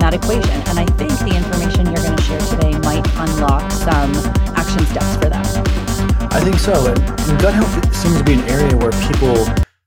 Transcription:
Already playing: synth drone G3 G4, ambient pad G4 D5 G5
0.01 acid bass G3, kick, closed hi-hat
0.11 analog synth bass G1, acid bass G#3, closed hi-hat
0.22 analog synth bass G1, acid bass A#3, open hi-hat
0.33 analog synth bass G1, acid bass G3, closed hi-hat
0.44 acid bass G#3, kick, snare, closed hi-hat
0.55 analog synth bass G1, acid bass A#3, closed hi-hat
0.66 analog synth bass G1, acid bass G3, open hi-hat
0.77 analog synth bass G1, acid bass G#3, closed hi-hat
0.88 acid bass A#3, kick, closed hi-hat
0.98 analog synth bass G1, acid bass G3, closed hi-hat
1.09 analog synth bass G1, acid bass G#3, open hi-hat
1.20 analog synth bass G1, acid bass A#3, closed hi-hat
1.31 acid bass G3, kick, snare, closed hi-hat
1.42 analog synth bass G1, acid bass G#3, closed hi-hat
1.53 analog synth bass G1, acid bass A#3, open hi-hat
1.64 analog synth bass G1, acid bass G3, closed hi-hat
1.75 acid bass G#3, kick, closed hi-hat
1.85 analog synth bass G2, acid bass A#3, closed hi-hat
1.96 analog synth bass G1, acid bass G3, open hi-hat
2.07 analog synth bass G1, acid bass G#3, closed hi-hat
2.18 acid bass A#3, kick, snare, closed hi-hat
2.29 analog synth bass G2, acid bass G3, closed hi-hat
2.40 analog synth bass G1, acid bass G#3, open hi-hat
2.51 analog synth bass G1, acid bass A#3, closed hi-hat
2.61 acid bass G3, kick, closed hi-hat
2.72 analog synth bass A#1, acid bass G#3, closed hi-hat
2.83 analog synth bass A#1, acid bass A#3, open hi-hat
2.94 analog synth bass A#1, acid bass G3, closed hi-hat
3.05 acid bass G#3, kick, snare, closed hi-hat
3.16 analog synth bass G1, acid bass A#3, closed hi-hat
3.27 analog synth bass G1, acid bass G3, open hi-hat
3.38 analog synth bass G1, acid bass G#3, closed hi-hat
3.48 acid bass A#3, kick, closed hi-hat
3.59 analog synth bass G1, acid bass G3, closed hi-hat
3.70 analog synth bass G1, acid bass G#3, open hi-hat
3.81 analog synth bass G1, acid bass G3, closed hi-hat
3.92 acid bass G3, kick, snare, closed hi-hat
4.03 analog synth bass A#1, acid bass G3, closed hi-hat
4.14 analog synth bass A#1, acid bass G#3, open hi-hat
4.25 analog synth bass A#1, acid bass A#3, closed hi-hat
4.35 acid bass G3, synth drone A#3, kick, closed hi-hat
4.46 analog synth bass G1, acid bass D4, closed hi-hat
4.57 analog synth bass G1, acid bass A#3, open hi-hat, high bongo
4.68 analog synth bass G1, acid bass G3, closed hi-hat
4.79 acid bass D4, kick, snare, closed hi-hat
4.90 analog synth bass G1, acid bass A#3, closed hi-hat
5.01 analog synth bass G1, acid bass G3, open hi-hat
5.11 analog synth bass G1, acid bass D4, closed hi-hat
5.22 acid bass A#3, kick, closed hi-hat, high bongo
5.33 analog synth bass G2, acid bass G3, closed hi-hat
5.44 analog synth bass G1, acid bass D4, open hi-hat
5.55 analog synth bass G1, acid bass A#3, closed hi-hat
5.66 acid bass G3, kick, snare, closed hi-hat
5.77 analog synth bass G2, acid bass D4, closed hi-hat, high bongo
5.88 analog synth bass G1, acid bass A#3, open hi-hat
5.98 analog synth bass G1, acid bass G3, closed hi-hat
6.09 acid bass D4, kick, closed hi-hat
6.20 analog synth bass A#1, acid bass A#3, closed hi-hat
6.31 analog synth bass A#1, acid bass G3, open hi-hat
6.42 analog synth bass A#1, acid bass D4, closed hi-hat, high bongo
6.53 acid bass A#3, kick, snare, closed hi-hat
6.64 analog synth bass G1, acid bass G3, closed hi-hat
6.75 analog synth bass G1, acid bass D4, open hi-hat
6.85 analog synth bass G1, acid bass A#3, closed hi-hat
6.96 acid bass G3, kick, closed hi-hat, high bongo
7.07 analog synth bass G1, acid bass D4, closed hi-hat
7.18 analog synth bass G1, acid bass A#3, open hi-hat
7.29 analog synth bass G1, acid bass G3, closed hi-hat
7.40 acid bass D4, kick, snare, closed hi-hat
7.51 analog synth bass G1, acid bass A#3, closed hi-hat
7.61 analog synth bass G1, acid bass G3, open hi-hat, high bongo
7.72 analog synth bass G1, acid bass D4, closed hi-hat
7.83 acid bass A#3, kick, closed hi-hat
7.94 analog synth bass G1, acid bass G3, closed hi-hat
8.05 analog synth bass G1, acid bass D4, open hi-hat
8.16 analog synth bass G1, acid bass A#3, closed hi-hat, high bongo
8.27 acid bass G3, kick, snare, closed hi-hat
8.38 analog synth bass G1, acid bass D4, closed hi-hat
8.48 analog synth bass G1, acid bass A#3, open hi-hat
8.59 analog synth bass G1, acid bass G3, closed hi-hat
8.70 acid bass D4, kick, closed hi-hat
8.81 analog synth bass G2, acid bass A#3, closed hi-hat, high bongo
8.92 analog synth bass G1, acid bass G3, open hi-hat
9.03 analog synth bass G1, acid bass D4, closed hi-hat
9.14 acid bass A#3, kick, snare, closed hi-hat
9.24 analog synth bass G2, acid bass G3, closed hi-hat
9.35 analog synth bass G1, acid bass D4, open hi-hat, high bongo
9.46 analog synth bass G1, acid bass A#3, closed hi-hat
9.57 acid bass G3, kick, closed hi-hat

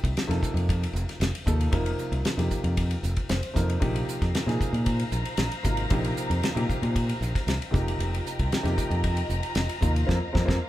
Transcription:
Already playing: grand piano C3 F3 A#3 D#4 G4
0.03 fingered electric bass C2, kick, ride
0.17 snare, ride
0.28 fingered electric bass F2, grand piano C3 F3 A#3 D#4 A4, snare, ride
0.43 kick, hi-hat pedal
0.54 fingered electric bass F2, ride
0.69 kick, ride
0.83 ride
0.93 fingered electric bass F1, hi-hat pedal
1.09 snare, ride
1.20 fingered electric bass F1, snare, ride
1.35 ride
1.46 fingered electric bass D#2, grand piano C3 F3 A#3 D#4 A4, kick, hi-hat pedal
1.61 ride
1.72 fingered electric bass F1, grand piano C3 F3 A#3 D#4 A#4, kick, ride
1.86 ride
1.99 hi-hat pedal
2.12 fingered electric bass C2, ride
2.25 snare, ride
2.37 fingered electric bass F2, grand piano C3 F3 A#3 D#4 G4, snare, ride
2.51 kick, hi-hat pedal
2.64 fingered electric bass F2, ride
2.77 kick, ride
2.91 ride
3.03 fingered electric bass F1, hi-hat pedal
3.16 kick, ride
3.29 fingered electric bass F1, grand piano C5, snare, ride
3.43 ride
3.54 fingered electric bass F2, grand piano C3 F3 A#3 D#4 A#4, kick, snare, hi-hat pedal
3.70 ride
3.80 fingered electric bass A#1, grand piano C3 F3 A#3 D#4 G4, string section D#4 C5 F5 A#5, kick, ride
3.96 ride
4.09 hi-hat pedal
4.22 fingered electric bass F2, kick, snare, ride
4.35 snare, ride
4.46 fingered electric bass A#2, grand piano C3 F3 A#3 D#4 G#4, snare, ride
4.61 kick, hi-hat pedal
4.73 fingered electric bass A#2, ride
4.86 kick, ride
4.99 ride
5.12 fingered electric bass A#1, hi-hat pedal
5.25 ride
5.37 fingered electric bass A#1, snare, ride
5.52 ride
5.63 fingered electric bass G#1, grand piano C3 F3 A#3 D#4 F4, kick, hi-hat pedal
5.77 ride
5.90 fingered electric bass A#1, grand piano C3 F3 A#3 D#4 G4, kick, ride
6.04 ride
6.17 hi-hat pedal
6.30 fingered electric bass F2, ride
6.43 snare, ride
6.55 fingered electric bass A#2, grand piano C3 F3 A#3 D#4 G4, ride
6.70 kick, hi-hat pedal
6.82 fingered electric bass A#2, ride
6.96 kick, ride
7.09 ride
7.21 fingered electric bass A#1, hi-hat pedal
7.35 kick, snare, ride
7.47 fingered electric bass C2, snare, ride
7.62 ride
7.71 fingered electric bass F1, grand piano C3 F3 A#3 D#4 G4, string section F4 D#5 G5 A#5, kick, hi-hat pedal
7.76 snare
7.88 ride
7.99 fingered electric bass F1, ride
8.14 ride
8.26 hi-hat pedal
8.39 fingered electric bass C2, kick, ride
8.52 snare, ride
8.63 fingered electric bass F2, grand piano C3 F3 A#3 D#4 G4, snare, ride
8.78 kick, hi-hat pedal
8.90 fingered electric bass F2, ride
9.04 kick, ride
9.17 ride
9.29 fingered electric bass F1, hi-hat pedal
9.43 ride
9.55 fingered electric bass F1, snare, ride
9.69 ride
9.81 fingered electric bass D#2, grand piano C3 F3 A#3 D#4 F4, string section F5, kick, hi-hat pedal
9.96 ride
10.07 fingered electric bass F2, grand piano F3 A#3 C4, kick, snare
10.33 fingered electric bass F2, grand piano F3 A#3 C4, kick, snare
10.45 fingered electric bass F2, grand piano F3 A#3 C4, kick
10.49 snare

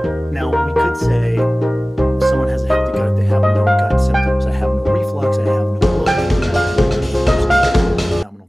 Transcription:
Already playing: steel pan C5
0.04 upright bass D#2, steel pan D#4 G4 A#4
0.41 steel pan D#4 G4 A#4
0.53 steel pan A#4
0.76 steel pan D#4 G4 A#4
1.01 upright bass A#1, steel pan D#4 G4 A#4
1.37 steel pan D#4 G4 C5
1.61 steel pan D#4 G4 A#4
1.98 upright bass C2, steel pan D#4 G4 C5
2.22 steel pan C5
2.34 steel pan D#4 G4 C5
2.69 steel pan D#4 G4 C5 D#5
2.93 upright bass G2, steel pan D#4 G4 C5
3.30 steel pan D#4 G4 C5
3.43 steel pan D#5
3.55 steel pan D#4 G4 C5
3.67 steel pan F5
3.90 upright bass C2, steel pan D#4 G4 C5
4.14 steel pan G5
4.26 steel pan D#4 G4 C5
4.62 steel pan D#4 G4 C5
4.85 upright bass G2, steel pan D#4 G4 C5
5.22 steel pan D#4 G4 C5
5.45 steel pan D#4 G4 C5
5.81 upright bass F2, steel pan F4 G#4 C5, kick, closed hi-hat, cowbell
6.06 steel pan G5, cross-stick, closed hi-hat
6.17 steel pan F4 G#4 D5, closed hi-hat
6.30 kick, closed hi-hat, cowbell
6.42 cross-stick
6.53 steel pan F4 G#4 D5 F5, closed hi-hat
6.67 closed hi-hat
6.76 upright bass C2, steel pan F4 G#4 C5, kick, closed hi-hat, cowbell
6.91 cross-stick
7.02 closed hi-hat
7.13 steel pan F4 G#4 C5, closed hi-hat
7.26 steel pan D#5, kick, cross-stick, closed hi-hat, cowbell
7.37 steel pan F4 G#4 D#5
7.50 steel pan F5, closed hi-hat
7.63 cross-stick, closed hi-hat
7.74 upright bass F2, steel pan F4 G#4 A#4, kick, closed hi-hat, cowbell
7.98 cross-stick, closed hi-hat
8.11 steel pan F4 G#4 D5, closed hi-hat

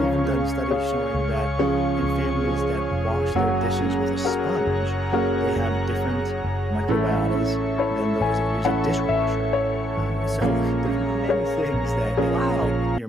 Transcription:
Already playing: fingered electric bass C#2, nylon-string guitar C#3 F3 G#3 C#4 G#4, grand piano C#4, analog synth pad G#4 C#5 F5 C#6
0.26 nylon-string guitar G#3 C#4 G#4
0.71 grand piano G#4 C#5 F5
1.14 fingered electric bass C#2
1.58 nylon-string guitar C#3 F3 G#3 C#4 G#4, grand piano G#4 C#5 F5
2.02 fingered electric bass C#2
2.46 nylon-string guitar F3 G#3 C#4 G#4
2.91 fingered electric bass F1
3.35 fingered electric bass F#1, nylon-string guitar F#3 A#3 C#4 G#4, grand piano F#3, analog synth pad C#5 F#5 A#5
3.79 nylon-string guitar A#3 C#4 G#4
4.25 grand piano F#4 G#4 A#4
4.67 fingered electric bass F#1
5.11 nylon-string guitar F#3 A#3 C#4 G#4, grand piano F#4 G#4 A#4
5.56 fingered electric bass F#1
6.44 fingered electric bass F#1
6.88 fingered electric bass A1, nylon-string guitar A2 E3 A3 C#4 E4 A4, grand piano A3, analog synth pad A4 C#5 E5 C#6
7.32 nylon-string guitar A3 C#4 E4 A4
7.78 grand piano E4 A4 C#5
8.21 fingered electric bass A1, grand piano G#5
8.64 nylon-string guitar E3 A3 C#4 E4 A4, grand piano E4 A4 C#5 F#5
9.09 fingered electric bass A1, grand piano E5
9.53 grand piano C#5
9.97 fingered electric bass G#1
10.40 fingered electric bass A#1, nylon-string guitar A#2 F3 G#3 C#4 G#4, grand piano A#3, analog synth pad G#4 F5 A#5
10.85 nylon-string guitar G#3 C#4 G#4
11.29 grand piano G#4 A#4 C#5
11.73 fingered electric bass A#1
12.17 nylon-string guitar A#2 F3 G#3 C#4 G#4, grand piano G#4 A#4 C#5
12.62 fingered electric bass A#1

